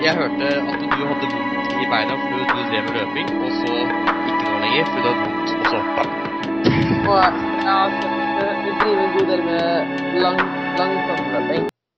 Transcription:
Already playing: C3 D#3 A3 D4 D#4 D5 C6
0.08 B2 G#3 B3 C#5 G#5
0.12 B1 C#4 D4 B5, kick, closed hi-hat
0.51 closed hi-hat
0.73 kick, cross-stick
0.92 clap
1.30 C#2, closed hi-hat
1.51 C#2
1.70 closed hi-hat
2.09 C#2, kick
2.49 clap, closed hi-hat
2.88 A1, kick, closed hi-hat
3.24 B1 G3 E4 D5 B5, kick, closed hi-hat
3.28 G#3 D4 E4
3.67 closed hi-hat
3.90 cross-stick
4.08 clap
4.46 C#2, closed hi-hat
4.68 C#2
4.86 closed hi-hat
5.25 B1, kick
5.65 clap, closed hi-hat
6.03 A1, kick, closed hi-hat
6.25 kick
6.40 B1 B2 G#3 G#5 A5, kick, closed hi-hat
6.44 C#4 C#5
6.48 E4
6.82 closed hi-hat
7.04 kick, cross-stick
7.23 clap
7.61 C#2, closed hi-hat
7.83 C#2
8.02 closed hi-hat
8.41 C#2, kick
8.80 clap, closed hi-hat
9.18 A1 B2 G#3 C#4, kick, closed hi-hat
9.22 E4
9.55 B1 D3 F#3 F#5 A5, kick, closed hi-hat
9.59 D3 C#4
9.98 closed hi-hat
10.20 kick, cross-stick
10.39 clap
10.77 C#2, closed hi-hat
10.99 C#2
11.17 B2 F#3 D4, closed hi-hat
11.39 A3 F#4
11.57 A2 B3 G#4, kick

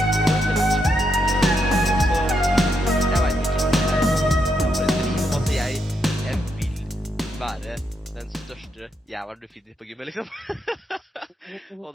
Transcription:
Already playing: G#1 G#3 C4 D#4 F#5
0.13 closed hi-hat, shaker
0.27 D#3, snare, closed hi-hat, shaker
0.42 closed hi-hat, shaker
0.56 G#3, open hi-hat
0.70 closed hi-hat, shaker
0.85 F#1 D#3 F#3 A#3 D#4 A#5, kick, closed hi-hat, shaker
0.99 closed hi-hat, shaker
1.14 closed hi-hat
1.28 closed hi-hat, shaker
1.42 F#3 G#5, snare, closed hi-hat, shaker
1.57 closed hi-hat, shaker
1.71 A#3, open hi-hat, mid tom
1.86 closed hi-hat, shaker
2.00 D#3, kick, closed hi-hat, shaker
2.15 closed hi-hat, shaker
2.29 F5, closed hi-hat
2.43 closed hi-hat, shaker
2.58 F#3, snare, closed hi-hat, shaker
2.72 closed hi-hat, shaker
2.87 A#3 D#5, open hi-hat
3.01 closed hi-hat, shaker
3.16 D#3, kick, closed hi-hat, shaker
3.30 closed hi-hat, shaker
3.44 D#5, closed hi-hat
3.59 closed hi-hat, shaker
3.73 F#3, snare, closed hi-hat, shaker
3.88 closed hi-hat, shaker
4.02 A#3, open hi-hat, mid tom
4.17 closed hi-hat, shaker
4.31 D#3, kick, closed hi-hat, shaker
4.45 closed hi-hat, shaker
4.60 D#3, kick, closed hi-hat, high tom
4.74 closed hi-hat, shaker
4.89 F#4, snare, closed hi-hat, mid tom, shaker
5.03 closed hi-hat, mid tom, shaker
5.18 F#3, open hi-hat
5.32 closed hi-hat, mid tom, shaker
5.46 G#1, kick, closed hi-hat, crash
5.61 closed hi-hat
5.75 closed hi-hat
5.90 closed hi-hat
6.04 snare, closed hi-hat
6.19 closed hi-hat
6.33 kick, closed hi-hat, mid tom
6.47 closed hi-hat
6.62 kick, closed hi-hat
6.76 closed hi-hat
6.91 closed hi-hat
7.05 closed hi-hat
7.19 snare, closed hi-hat
7.34 closed hi-hat
7.48 closed hi-hat
7.63 closed hi-hat
7.77 kick, closed hi-hat
7.92 closed hi-hat
8.06 closed hi-hat
8.20 closed hi-hat
8.35 snare, closed hi-hat
8.49 closed hi-hat
8.64 kick, closed hi-hat, mid tom
8.78 closed hi-hat
8.93 kick, closed hi-hat
9.07 closed hi-hat
9.21 closed hi-hat
9.36 closed hi-hat
9.50 snare, closed hi-hat
9.65 closed hi-hat
9.79 closed hi-hat
9.94 closed hi-hat

